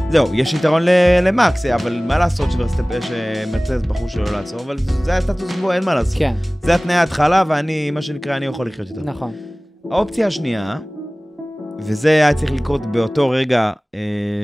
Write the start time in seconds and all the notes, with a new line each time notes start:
Already playing: F#1 E3 F#3 A3 C#4 E4 A5
0.25 closed hi-hat
0.45 E3 F#3 A3 C#4 E4 F#5, snare, closed hi-hat
0.55 E5, finger snap, snare, clap, closed hi-hat
0.87 open hi-hat
1.06 A1 D#5, kick
1.18 closed hi-hat
1.48 E5, kick, closed hi-hat
1.68 F#1 E3 F#3 A3 C#4 E4
1.79 finger snap, snare, clap, closed hi-hat
2.10 F#1, kick, closed hi-hat
2.30 closed hi-hat
2.40 E1 E3 F#3 B3 E4 F#4 B4 A5, kick, closed hi-hat
2.73 kick, closed hi-hat
2.90 E3 F#3 B3 E4 F#4 F#5, closed hi-hat
3.03 E5, finger snap, snare, clap, closed hi-hat
3.35 open hi-hat
3.53 E1 D#5, kick
3.65 closed hi-hat
3.84 kick
3.95 E5, closed hi-hat
4.13 F#1 E3 F#3 B3 E4 F#4, kick
4.26 finger snap, snare, clap, closed hi-hat
4.59 closed hi-hat
4.78 F#1, closed hi-hat
4.87 E1 E3 F#3 B3 E4 F#4, kick, closed hi-hat
5.20 closed hi-hat
5.39 E3 F#3 B3 E4 F#4, closed hi-hat
5.50 finger snap, snare, clap, closed hi-hat
5.82 closed hi-hat
6.01 F#1, kick, closed hi-hat
6.13 closed hi-hat
6.44 closed hi-hat
6.63 E1 E3 F#3 B3 E4 F#4
6.74 finger snap, snare, clap, closed hi-hat
7.06 E1, closed hi-hat
7.25 closed hi-hat
7.35 E3 F#3 A3 C#4 E4 A4
7.66 E3 E4
7.85 E3 F#3 A3 C#4 E4 F#4
7.98 E4
8.49 D#4
8.60 A3 A4
8.90 F#3 E4 F#4
9.09 E3 F#3 A3 C#4 E4
9.83 E3 F#3 A3 C#4 E4 A4
10.35 E3 F#3 A3 C#4 E4 F#4
10.45 E4
10.96 D#4
11.39 E4
11.57 E3 F#3 A3 C#4 E4
12.31 E1 E3 F#3 B3 E4 F#4 A4
12.62 E3 E4
12.80 E3 F#3 B3 E4 F#4
12.95 E4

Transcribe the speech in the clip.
זהו, יש יתרון למקס, אבל מה לעשות שמרצז בחרו שלא לעצור, אבל זה הסטטוס קוו, אין מה לעשות. כן. זה התנאי ההתחלה, ואני, מה שנקרא, אני יכול לחיות איתם. נכון. האופציה השנייה, וזה היה צריך לקרות באותו רגע, אה,